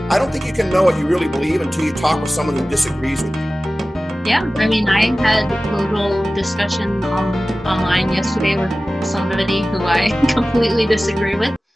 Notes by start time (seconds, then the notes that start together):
Already playing: A#1 F3 F4 A4
0.11 high conga, high timbale, low timbale
0.27 F1 D#3 D#4 D#5, high conga
0.41 high conga, low conga, high timbale
0.58 D#3 D#4 D#5, high conga
0.71 D#2, high conga, high timbale, low timbale
0.88 D#3 D#4 D#5, high conga, high timbale
1.03 D#3 D#4 D#5, high conga
1.18 G3 G4 A#4, high conga, high timbale
1.33 high conga, high timbale, low timbale
1.49 F2 D#3 D#4 D#5, high conga
1.64 A#3 A#4 C5, high conga, high timbale
1.79 A#3 A#4 C5, high conga, high timbale
1.95 A#1, high conga, low timbale
2.10 D3 D4 D5, high conga, high timbale
2.26 high conga, high timbale
2.41 F3 F4 A4, high conga
2.56 high conga, high timbale, low timbale
2.72 F1 D#3 D#4 D#5, high conga
2.88 high conga, low conga, high timbale
3.03 D#3 D#4 D#5, high conga
3.18 D#2, high conga, high timbale, low timbale
3.34 D#3 D#4 D#5, high timbale
3.50 D#3 D#4 D#5, high conga
3.64 G3 G4 A#4, high conga, high timbale
3.79 high conga, high timbale, low timbale
3.95 F2 D#3 D#4 D#5, high conga
4.10 A#3 A#4 C5, high conga, high timbale
4.25 A#3 A#4 C5, high conga, high timbale
4.41 A#1, high conga, low timbale
4.56 D3 D4 D5, high conga, high timbale
4.72 high conga, low agogo
4.81 C4
4.87 D3 F3 A#3 F4 A4, high conga
5.03 high conga, low agogo
5.18 F1 D#3 C4 D#4 D#5
5.34 high conga, low conga, low agogo
5.49 D3 A#3 A#4 C5, high conga, low conga
5.64 D#2 A#3 A#4 C5, high conga, low timbale, low agogo
5.79 A#2 G3, high conga, low agogo
5.96 D#3 D#4 D#5, high conga
6.11 G3 G4 A#4, high conga
6.25 high conga, low agogo
6.41 F2 A#3 A#4 C5
6.56 high conga, low agogo
6.72 A#3 A#4 C5, high conga, low agogo
6.87 A#1, high conga
7.02 D3 D4 D5, low agogo
7.17 high conga, low agogo
7.33 D3 F3 A#3 F4 A4, high conga
7.48 high conga, low agogo
7.64 F1 D#3 A#3 D#4 D#5
7.79 high conga, low conga, low agogo
7.95 D#3 A#3 C4 A#4 C5, high conga, low conga
8.08 D#2 A#3 A#4 C5, high conga, low agogo
8.24 high conga, low agogo
8.40 D#3 C4 D#4 D#5, high conga, high timbale
8.55 D3 G3 A#3 G4 A#4, high conga
8.71 G3 D4, high conga, high timbale, low agogo
8.87 F2 A#3 A#4 C5
9.02 high conga, low timbale, low agogo
9.17 A#3 A#4 C5, high conga, low timbale, low agogo
9.33 A#1, high conga, low timbale
9.48 D3 D4 D5, low timbale, low agogo
9.63 high conga, low agogo
9.79 D3 F3 A#3 F4 A4, high conga
9.94 high conga, low agogo
10.10 F1 D#3 C4 D#4 D#5
10.24 high conga, low conga, low agogo
10.40 D3 A#3 A#4 C5, high conga
10.55 D#2 A#3 A#4 C5, high conga, low timbale, low agogo
10.70 A#2 G3, high conga, low agogo
10.86 D#3 D#4 D#5, high conga
11.02 G3 G4 A#4, high conga
11.16 high conga, low agogo
11.33 F2 A#3 A#4 C5
11.47 high conga, low agogo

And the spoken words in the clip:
I don't think you can know what you really believe until you talk with someone who disagrees with you. Yeah, I mean, I had a political discussion on online yesterday with somebody who I completely disagree with,